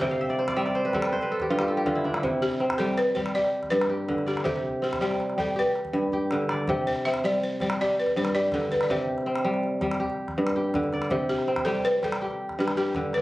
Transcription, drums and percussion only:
0.01 calabash thump medium
0.29 calabash click soft
0.39 calabash click soft
0.48 calabash thump medium
0.48 calabash click medium
0.57 calabash click soft
0.66 calabash click soft
0.75 calabash click soft
0.93 calabash thump medium
0.93 calabash click soft
1.02 calabash click medium
1.21 calabash click soft
1.40 calabash thump medium
1.40 calabash click soft
1.59 calabash click medium
1.86 calabash thump medium
1.86 calabash click soft
1.96 calabash click soft
2.04 calabash click soft
2.14 calabash click soft
2.24 calabash thump medium
2.51 calabash click soft
2.60 calabash click soft
2.70 calabash thump medium
2.70 calabash click medium
2.79 calabash click soft
2.89 calabash click soft
2.98 calabash click soft
3.17 calabash thump medium
3.17 calabash click soft
3.26 calabash click medium
3.44 calabash click soft
3.63 calabash thump medium
3.63 calabash click soft
3.81 calabash click medium
4.09 calabash thump medium
4.09 calabash click soft
4.18 calabash click soft
4.28 calabash click soft
4.37 calabash click soft
4.46 calabash thump medium
4.56 calabash click soft
4.93 calabash thump medium
4.93 calabash click medium
5.02 calabash click soft
5.11 calabash click soft
5.20 calabash click soft
5.30 calabash click soft
5.39 calabash thump medium
5.76 calabash click soft
5.85 calabash thump medium
5.94 calabash thump soft
6.12 calabash thump soft
6.31 calabash click soft
6.49 calabash click soft
6.68 calabash thump medium
6.96 calabash click soft
7.05 calabash click soft
7.14 calabash thump soft
7.14 calabash click soft
7.23 calabash click soft
7.33 calabash click soft
7.60 calabash thump medium
7.60 calabash click soft
7.70 calabash click medium
7.88 calabash click soft
8.06 calabash thump soft
8.06 calabash click soft
8.25 calabash click soft
8.52 calabash thump medium
8.52 calabash click soft
8.62 calabash click soft
8.71 calabash click soft
8.81 calabash click soft
8.90 calabash thump medium
9.18 calabash click soft
9.27 calabash click soft
9.36 calabash click medium
9.45 calabash click soft
9.54 calabash click soft
9.63 calabash click soft
9.81 calabash thump medium
9.81 calabash click soft
9.91 calabash click medium
10.10 calabash click soft
10.28 calabash thump medium
10.28 calabash click soft
10.47 calabash click medium
10.74 calabash thump medium
10.74 calabash click soft
10.84 calabash click soft
10.93 calabash click soft
11.02 calabash click soft
11.10 calabash thump medium
11.38 calabash click soft
11.48 calabash click soft
11.56 calabash thump medium
11.56 calabash click soft
11.66 calabash click soft
11.75 calabash click soft
11.85 calabash click soft
12.03 calabash thump medium
12.03 calabash click soft
12.12 calabash click medium
12.31 calabash click soft
12.49 calabash thump medium
12.49 calabash click soft
12.68 calabash click medium
12.95 calabash thump medium
12.95 calabash click soft
13.04 calabash click soft
13.13 calabash click soft

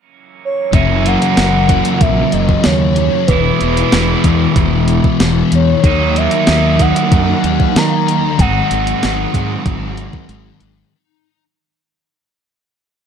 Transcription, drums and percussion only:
0.73 kick loud
0.73 closed hi-hat medium
1.06 closed hi-hat medium
1.22 closed hi-hat medium
1.37 snare loud
1.37 closed hi-hat medium
1.69 kick medium
1.69 closed hi-hat medium
1.85 closed hi-hat medium
2.01 kick loud
2.01 closed hi-hat medium
2.32 closed hi-hat medium
2.49 kick medium
2.64 snare loud
2.64 closed hi-hat medium
2.96 closed hi-hat medium
3.28 kick loud
3.28 closed hi-hat medium
3.61 closed hi-hat medium
3.77 closed hi-hat medium
3.92 snare loud
3.92 closed hi-hat medium
4.24 kick medium
4.24 closed hi-hat medium
4.56 kick loud
4.56 closed hi-hat medium
4.88 closed hi-hat medium
5.04 kick medium
5.20 snare loud
5.20 closed hi-hat medium
5.52 closed hi-hat medium
5.84 kick loud
5.84 closed hi-hat medium
6.16 closed hi-hat medium
6.31 closed hi-hat medium
6.47 snare loud
6.47 closed hi-hat medium
6.79 kick medium
6.79 closed hi-hat medium
6.96 closed hi-hat medium
7.12 kick loud
7.12 closed hi-hat medium
7.44 closed hi-hat medium
7.60 kick medium
7.76 snare loud
7.76 closed hi-hat medium
8.08 closed hi-hat medium
8.39 kick loud
8.39 closed hi-hat medium
8.71 closed hi-hat medium
8.87 closed hi-hat medium
9.03 snare medium
9.03 closed hi-hat medium
9.34 kick medium
9.34 closed hi-hat medium
9.66 kick loud
9.66 closed hi-hat medium
9.97 closed hi-hat medium
10.13 kick medium
10.29 closed hi-hat medium
10.60 closed hi-hat medium

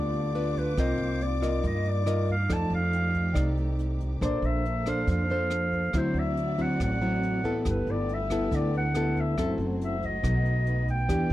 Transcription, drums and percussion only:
0.13 closed hi-hat soft
0.35 closed hi-hat soft
0.56 kick soft
0.56 closed hi-hat soft
0.78 kick medium
0.78 cross-stick medium
0.78 closed hi-hat soft
0.99 closed hi-hat soft
1.21 closed hi-hat soft
1.42 kick soft
1.42 cross-stick medium
1.42 closed hi-hat soft
1.64 kick medium
1.64 closed hi-hat soft
1.85 closed hi-hat soft
2.06 cross-stick medium
2.06 closed hi-hat soft
2.28 kick soft
2.28 closed hi-hat soft
2.50 kick medium
2.50 cross-stick medium
2.50 closed hi-hat soft
2.72 closed hi-hat soft
2.93 closed hi-hat soft
3.14 kick soft
3.14 closed hi-hat soft
3.35 kick medium
3.35 cross-stick medium
3.35 closed hi-hat soft
3.57 closed hi-hat soft
3.79 closed hi-hat soft
4.00 kick soft
4.00 closed hi-hat soft
4.22 kick medium
4.22 cross-stick medium
4.22 closed hi-hat soft
4.43 closed hi-hat soft
4.65 closed hi-hat soft
4.86 kick soft
4.86 cross-stick medium
4.86 closed hi-hat soft
5.07 kick medium
5.07 closed hi-hat soft
5.29 closed hi-hat soft
5.50 cross-stick medium
5.50 closed hi-hat soft
5.72 kick soft
5.72 closed hi-hat soft
5.93 kick medium
5.93 cross-stick medium
5.93 closed hi-hat soft
6.15 closed hi-hat soft
6.37 closed hi-hat soft
6.58 kick soft
6.58 closed hi-hat soft
6.80 kick medium
6.80 cross-stick medium
6.80 closed hi-hat soft
7.01 closed hi-hat soft
7.23 closed hi-hat soft
7.44 kick soft
7.44 closed hi-hat soft
7.65 kick medium
7.65 cross-stick medium
7.65 closed hi-hat soft
7.87 closed hi-hat soft
8.09 closed hi-hat soft
8.30 kick soft
8.30 cross-stick medium
8.30 closed hi-hat soft
8.52 kick medium
8.52 closed hi-hat soft
8.73 closed hi-hat soft
8.95 cross-stick medium
8.95 closed hi-hat soft
9.16 kick soft
9.16 closed hi-hat soft
9.38 kick medium
9.38 cross-stick medium
9.38 closed hi-hat soft
9.59 closed hi-hat soft
9.81 closed hi-hat soft
10.02 kick soft
10.02 closed hi-hat soft
10.24 kick medium
10.24 cross-stick medium
10.24 closed hi-hat soft
10.46 closed hi-hat soft
10.67 closed hi-hat soft
10.88 kick soft
10.88 closed hi-hat soft
11.09 kick medium
11.09 cross-stick medium
11.09 closed hi-hat medium

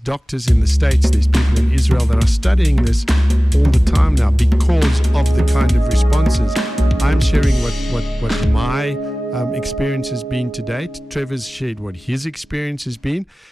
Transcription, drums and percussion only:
0.48 kick loud
0.48 closed hi-hat medium
0.69 closed hi-hat medium
0.91 closed hi-hat medium
1.04 high conga loud
1.13 closed hi-hat medium
1.35 snare loud
1.35 closed hi-hat medium
1.56 closed hi-hat medium
1.56 high conga medium
1.78 closed hi-hat medium
1.91 low conga medium
2.00 open hi-hat loud
2.13 high conga medium
2.21 kick loud
2.21 closed hi-hat medium
2.43 closed hi-hat medium
2.65 closed hi-hat medium
2.78 high conga loud
2.87 kick medium
2.87 closed hi-hat medium
3.08 snare loud
3.08 closed hi-hat medium
3.30 closed hi-hat medium
3.30 high conga medium
3.52 closed hi-hat medium
3.65 low conga medium
3.74 kick loud
3.74 open hi-hat loud
3.87 high conga medium
3.95 kick loud
3.95 closed hi-hat medium
4.17 closed hi-hat medium
4.39 closed hi-hat medium
4.52 high conga loud
4.61 closed hi-hat medium
4.82 snare loud
4.82 closed hi-hat medium
5.04 closed hi-hat medium
5.04 high conga medium
5.26 closed hi-hat medium
5.39 low conga medium
5.48 open hi-hat loud
5.61 high conga loud
5.69 kick loud
5.69 closed hi-hat medium
5.91 closed hi-hat medium
6.13 closed hi-hat medium
6.26 high conga loud
6.34 kick medium
6.34 closed hi-hat medium
6.56 snare loud
6.56 closed hi-hat medium
6.78 closed hi-hat medium
6.78 high conga medium
6.91 kick medium
7.00 closed hi-hat medium
7.13 low conga medium
7.21 kick loud
7.21 open hi-hat medium
7.35 high conga medium
7.43 kick loud
7.43 crash medium
8.30 snare medium
8.43 kick medium

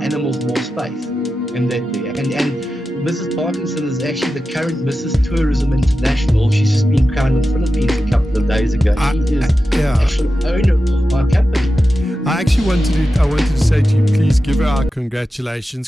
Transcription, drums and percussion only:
0.11 closed hi-hat medium
0.33 closed hi-hat medium
0.41 closed hi-hat medium
0.49 closed hi-hat soft
0.56 snare loud
0.56 closed hi-hat medium
0.79 closed hi-hat medium
1.02 closed hi-hat medium
1.25 closed hi-hat medium
1.48 closed hi-hat medium
1.71 closed hi-hat medium
1.94 closed hi-hat medium
2.17 closed hi-hat medium
2.24 closed hi-hat medium
2.32 closed hi-hat soft
2.40 snare loud
2.40 closed hi-hat medium
2.63 closed hi-hat medium
2.86 closed hi-hat medium
3.08 closed hi-hat medium
3.31 closed hi-hat medium
3.54 closed hi-hat medium
3.77 closed hi-hat medium
4.00 closed hi-hat medium
4.23 snare loud
4.23 closed hi-hat medium
4.46 closed hi-hat medium
4.51 closed hi-hat medium
4.57 closed hi-hat medium
4.63 closed hi-hat medium
4.69 closed hi-hat medium
4.92 closed hi-hat medium
5.14 kick loud
5.14 closed hi-hat medium
5.37 closed hi-hat medium
5.60 closed hi-hat medium
5.83 kick medium
5.83 closed hi-hat medium
5.91 closed hi-hat medium
5.98 closed hi-hat soft
6.06 snare loud
6.06 closed hi-hat medium
6.29 kick medium
6.29 closed hi-hat medium
6.52 closed hi-hat medium
6.75 closed hi-hat medium
6.97 kick loud
6.97 closed hi-hat medium
7.20 closed hi-hat medium
7.44 closed hi-hat medium
7.66 closed hi-hat medium
7.74 closed hi-hat medium
7.82 closed hi-hat soft
7.89 snare loud
7.89 closed hi-hat medium
8.12 kick medium
8.12 closed hi-hat medium
8.35 closed hi-hat medium
8.58 closed hi-hat medium
8.81 kick loud
8.81 closed hi-hat medium
9.04 closed hi-hat medium
9.27 closed hi-hat medium
9.49 kick medium
9.49 closed hi-hat medium
9.57 closed hi-hat medium
9.65 closed hi-hat soft
9.73 snare loud
9.73 closed hi-hat medium
9.95 kick medium
9.95 closed hi-hat medium
10.18 closed hi-hat medium
10.41 closed hi-hat medium
10.64 kick loud
10.64 closed hi-hat medium
10.87 closed hi-hat medium
11.10 closed hi-hat medium
11.33 kick medium
11.33 closed hi-hat medium
11.56 snare loud
11.56 closed hi-hat medium
11.78 kick medium
11.78 closed hi-hat medium
11.84 closed hi-hat medium
11.90 closed hi-hat medium
11.96 closed hi-hat medium
12.47 kick loud
12.47 closed hi-hat medium
12.47 crash loud
12.70 closed hi-hat medium
12.93 closed hi-hat medium
13.16 kick medium
13.16 closed hi-hat medium
13.24 closed hi-hat medium
13.31 closed hi-hat soft
13.39 snare loud
13.39 closed hi-hat medium
13.61 kick medium
13.61 closed hi-hat medium
13.85 closed hi-hat medium
14.08 closed hi-hat medium
14.30 kick loud
14.30 closed hi-hat medium
14.53 closed hi-hat medium
14.76 closed hi-hat medium

